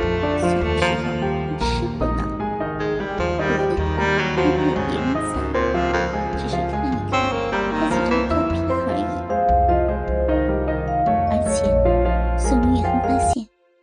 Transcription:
Already playing: F3 A3 F4 F5
0.02 F2
0.23 D3 D4 D5
0.42 F3 F4 F5
0.61 D#2 A3
0.82 F3 A#3 A#4 A#5
1.21 G3 G4 G5
1.61 A#1 A#3 A#4 A#5
2.00 A#1 D#4 D#5 D#6
2.20 G#1
2.39 G#3 G#4 G#5
2.60 D#3 D#4 D#5
2.79 G#3
3.00 G3 G4 G5
3.18 D#2 F3
3.39 D#3 G3 D#4 D#5
3.58 A#2 G3 G4 G5
3.77 D#2 D#3
3.97 G3 A#3 A#4 A#5
4.19 F#3
4.36 F3 F#3 F#4 F#5
4.57 D#3
4.75 G#1 C#3 G#3 G#4 G#5
4.96 C3
5.15 D#2 D#4 D#5 D#6
5.34 C#2 F#2
5.54 A#2 C4 C5 C6
5.74 C3 F3 F4 F5
5.93 F2
6.13 G#3 G#4 G#5
6.33 C#2
6.52 F3 F4 F5
6.73 G#3 G#4 G#5
6.92 G1
7.12 C4 C#4 C#5 C#6
7.32 A#3
7.52 G3 A#3 A#4 A#5
7.72 D#3
7.90 C2 F3 A#3 A#4 A#5
8.11 E3
8.30 E2 E4 E5 E6
8.50 F2
8.70 C4 C5 C6
8.89 F3 F4 F5
9.29 G#3 G#4 C5 F5
9.49 C2
9.68 F3 F4 D#5 F5
9.88 G#3 G#4 C5
10.08 C2
10.28 D#3 D#4 D#5
10.48 G3 G4 A#4
10.68 D#3 D#4 D#5
10.88 F5
11.06 F2 A3 A4 C#5
11.27 D#5
11.45 B1 A3 A4 C#5
11.65 A#1
11.85 F3 F4 F5
12.05 F3 F4 F5
12.44 G#3 G#4 A#4 G#5
12.63 F2
12.84 F3 F4 F5 G5
13.03 G#3 G#4 A#4 F5
13.22 D#2

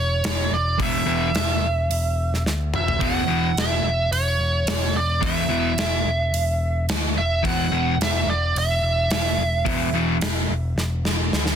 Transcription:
Already playing: E1 C#5
0.24 E1, snare, open hi-hat
0.51 E1 D5
0.79 E1 E2 B2 E3 E5, kick, open hi-hat
1.06 E1 E2 B2 E3
1.34 E1, snare, open hi-hat
1.62 E1
1.90 E1, open hi-hat
2.34 snare
2.45 D2, snare
2.74 E1 E5, mid tom
2.88 floor tom
3.01 E1 E2 B2 E3 F#5, kick, open hi-hat
3.27 E1 E2 B2 E3
3.55 E1 E5, snare, open hi-hat
3.83 E1
4.11 E1 C#5, open hi-hat
4.39 E1
4.66 E1, snare, open hi-hat
4.93 E1 D5
5.21 E1 E2 B2 E3 E5, kick, open hi-hat
5.48 E1 E2 B2 E3
5.77 E1, snare, open hi-hat
6.05 E1
6.32 E1, open hi-hat
6.89 D2, snare, open hi-hat
7.17 E1 E5
7.43 E1 E2 B2 E3 F#5, kick, open hi-hat
7.72 E1 E2 B2 E3
7.99 E1, snare, open hi-hat
8.03 E5
8.26 E1 D5
8.55 E1 E5, open hi-hat
8.82 E1
9.10 E1, snare, open hi-hat
9.39 E1
9.65 E1 E2 B2 E3, kick, open hi-hat
9.94 E1 E2 B2 E3
10.21 E1, snare, open hi-hat
10.49 E1
10.76 E1, snare
11.05 snare
11.32 D2, snare
11.46 snare

